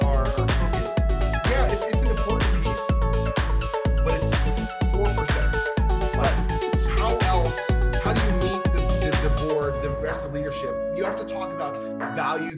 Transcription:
Already playing: C#5
0.01 A1 F#4, kick, closed hi-hat, shaker
0.13 G#4, shaker
0.25 G#5, open hi-hat, cowbell
0.37 A1 F#4, closed hi-hat, shaker
0.49 G#4 E5, kick, clap, closed hi-hat, shaker
0.61 G#5, high conga, shaker
0.73 A1 F#4, open hi-hat
0.85 G#4, closed hi-hat, shaker
0.97 G#5, kick, closed hi-hat, high conga, shaker
1.09 A1 F#4, open hi-hat, shaker
1.21 F#4, open hi-hat, cowbell
1.33 G#5, closed hi-hat, shaker
1.45 A1 F#4, kick, clap, closed hi-hat, shaker
1.57 F#4, closed hi-hat, shaker
1.69 A4, open hi-hat
1.82 A4, closed hi-hat, cowbell, shaker
1.93 A1 A4 C#5, kick, closed hi-hat, shaker
2.05 A4, open hi-hat, shaker
2.17 E6, open hi-hat, cowbell
2.29 A1 A4, closed hi-hat, shaker
2.41 A4, kick, clap, closed hi-hat, shaker
2.53 E6, high conga, shaker
2.65 A1 A4 C#5, open hi-hat
2.77 A4, closed hi-hat, shaker
2.89 E6, kick, closed hi-hat, high conga, shaker
3.01 A1 A4, shaker
3.13 A4, open hi-hat
3.26 E6, closed hi-hat, cowbell, shaker
3.37 A1 A4, kick, clap, closed hi-hat, shaker
3.50 A4, shaker
3.61 C#5 E6, open hi-hat
3.74 A4, closed hi-hat, cowbell, shaker
3.85 A1 A4, kick, closed hi-hat, shaker
3.98 E6, shaker
4.09 A4, open hi-hat, cowbell
4.21 A1 A4, closed hi-hat, shaker
4.33 F#5 E6, kick, clap, closed hi-hat, shaker
4.46 A4, high conga, shaker
4.57 A1 A4, open hi-hat
4.69 E6, closed hi-hat, shaker
4.81 A4, kick, closed hi-hat, high conga, shaker
4.94 A1 A4, shaker
5.05 E6, open hi-hat, cowbell
5.17 A4, closed hi-hat, shaker
5.29 A1 A4, kick, clap, closed hi-hat, shaker
5.42 E6, shaker
5.53 A4, open hi-hat
5.65 A4, closed hi-hat, cowbell, shaker
5.77 A1 A4 G#5, kick, closed hi-hat, shaker
5.89 F#4, open hi-hat, shaker
6.01 F#4, open hi-hat, cowbell
6.13 A1 G#5, closed hi-hat, shaker
6.25 F#4, kick, clap, closed hi-hat, shaker
6.37 F#4, high conga, shaker
6.49 A1 A4 G#5, open hi-hat
6.61 F#4, closed hi-hat, shaker
6.73 F#4, kick, closed hi-hat, high conga, shaker
6.85 A1 G#5, shaker
6.97 F#4, open hi-hat
7.09 F#4, closed hi-hat, cowbell, shaker
7.21 A1 G#5, kick, clap, closed hi-hat, shaker
7.33 F#4, shaker
7.45 F#4 B4, open hi-hat
7.57 G#5, closed hi-hat, cowbell, shaker
7.69 A1 F#4, kick, closed hi-hat, shaker
7.81 F#4, closed hi-hat, shaker
7.93 G#5, open hi-hat, cowbell
8.05 A1 F#4, closed hi-hat, shaker
8.17 F#4 C#5, kick, clap, closed hi-hat, shaker
8.29 G#5, closed hi-hat, high conga, shaker
8.41 A1 F#4, open hi-hat
8.54 F#4, closed hi-hat, shaker
8.65 G#5, kick, closed hi-hat, high conga, shaker
8.77 A1 F#4, open hi-hat, shaker
8.89 C#5, open hi-hat, cowbell, high conga
9.02 F#4, closed hi-hat, shaker
9.13 A1 F#5, kick, clap, closed hi-hat, shaker
9.25 F#5, closed hi-hat, shaker
9.37 C#5, open hi-hat
9.49 A4, closed hi-hat, cowbell, shaker
9.61 A2 A3 C#4 E4 C#5 E5, impact, shaker
9.98 shaker
10.09 clap, shaker
10.22 shaker
10.33 C#5
10.46 shaker
10.58 shaker
10.70 shaker
10.94 shaker
11.05 clap, shaker
11.18 shaker
11.29 C#5
11.42 shaker
11.53 F#5, shaker
11.66 shaker
11.90 shaker
12.01 F#5, clap, shaker
12.14 shaker
12.38 shaker

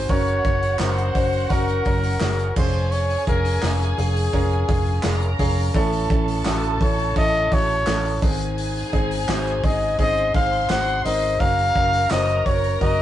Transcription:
Already playing: C4 D#4 F#4 G#4 A#4 C5
0.09 F#1 C#3 C#4 F#4 A#4 C#5 F#5, kick, hi-hat pedal, open hi-hat
0.27 hi-hat pedal
0.44 F#1 C#4 F#4 C#5, kick, hi-hat pedal, open hi-hat
0.63 open hi-hat
0.79 F#1 C#4 F#4 A#4 C5, snare, clap, hi-hat pedal, open hi-hat
0.98 hi-hat pedal
1.15 F#1 C#4 F#4 C5, kick, hi-hat pedal, open hi-hat
1.33 open hi-hat
1.50 F#1 C#4 F#4 A#4, kick, hi-hat pedal, open hi-hat
1.68 hi-hat pedal, open hi-hat
1.85 F#1 C#4 F#4 A#4, kick, hi-hat pedal, open hi-hat
2.03 hi-hat pedal, open hi-hat
2.20 F#1 C#4 F#4 G#4, snare, clap, hi-hat pedal, open hi-hat
2.39 hi-hat pedal
2.56 F1 F3 C#4 F4 G#4 C5 G#5, kick, crash
2.74 open hi-hat
2.91 C#5, hi-hat pedal, open hi-hat
3.10 hi-hat pedal, open hi-hat
3.27 F1 C#4 F4 G#4 A#4, kick, hi-hat pedal, open hi-hat
3.45 hi-hat pedal, open hi-hat
3.62 F1 C#4 F4 A#4, snare, clap, hi-hat pedal, open hi-hat
3.81 hi-hat pedal, open hi-hat
3.98 F1 C#4 F4 G#4, hi-hat pedal, open hi-hat
4.16 hi-hat pedal, open hi-hat
4.33 F1 C#4 F4 A#4, kick, hi-hat pedal, open hi-hat
4.51 hi-hat pedal
4.68 F1 C#4 F4 G#4, kick, hi-hat pedal, open hi-hat
4.87 open hi-hat
5.03 F1 C#4 F4 G#4 A#4 A#5, snare, clap, hi-hat pedal, open hi-hat
5.21 hi-hat pedal
5.39 F1 C#4 F4 G#4, kick, hi-hat pedal, open hi-hat
5.57 open hi-hat
5.74 A1 A2 E3 C#4 E4 A4 A5, kick, hi-hat pedal, open hi-hat
5.92 hi-hat pedal, open hi-hat
6.10 A1 C#4 E4 A4, kick, hi-hat pedal, open hi-hat
6.28 hi-hat pedal, open hi-hat
6.45 A1 C#4 E4 F#4 A4, snare, clap, hi-hat pedal, open hi-hat
6.63 hi-hat pedal
6.81 A1 C#4 E4 A4 C#5, kick, hi-hat pedal, open hi-hat
6.99 open hi-hat
7.16 A1 C#4 E4 A4 D#5, kick, hi-hat pedal, open hi-hat
7.34 hi-hat pedal
7.52 A1 C#4 E4 F#4 C#5, kick, snare, hi-hat pedal, open hi-hat
7.70 open hi-hat
7.87 A1 C#4 E4 A4, snare, clap, hi-hat pedal, open hi-hat
8.05 hi-hat pedal, open hi-hat
8.22 G#1 G#2 D#3 C4 D#4 G#4 G#5, kick, hi-hat pedal, open hi-hat
8.40 hi-hat pedal, open hi-hat
8.58 hi-hat pedal, open hi-hat
8.76 hi-hat pedal, open hi-hat
8.93 G#1 C4 D#4 G#4, kick, hi-hat pedal, open hi-hat
9.11 hi-hat pedal, open hi-hat
9.28 G#1 C4 D#4 F#4 C5, snare, clap, hi-hat pedal, open hi-hat
9.46 hi-hat pedal
9.64 G#1 C4 D#4 G#4 D#5, kick, hi-hat pedal, open hi-hat
9.82 open hi-hat
9.98 G#1 C4 D#4 G#4 C5 D#5 C6, kick, hi-hat pedal, open hi-hat
10.17 hi-hat pedal
10.34 G#1 C4 D#4 G#4 F5, kick, hi-hat pedal, open hi-hat
10.53 open hi-hat
10.69 G#1 C4 D#4 F#4 F#5, snare, clap, hi-hat pedal, open hi-hat
10.88 hi-hat pedal
11.05 G#1 C4 D#4 A#4 D#5, hi-hat pedal, open hi-hat
11.23 open hi-hat
11.40 F#1 C#3 C#4 F#4 A#4 F5 A#5, kick, hi-hat pedal, open hi-hat
11.58 hi-hat pedal, open hi-hat
11.75 F#1 C#4 F#4 A#4, kick, hi-hat pedal, open hi-hat
11.93 hi-hat pedal, open hi-hat
12.10 F#1 C#4 F#4 C5 D#5, snare, clap, hi-hat pedal, open hi-hat
12.28 hi-hat pedal
12.46 F#1 C#4 F#4 C#5, kick, hi-hat pedal, open hi-hat
12.64 open hi-hat
12.81 F#1 C#4 F#4 A#4 D#5, kick, hi-hat pedal, open hi-hat

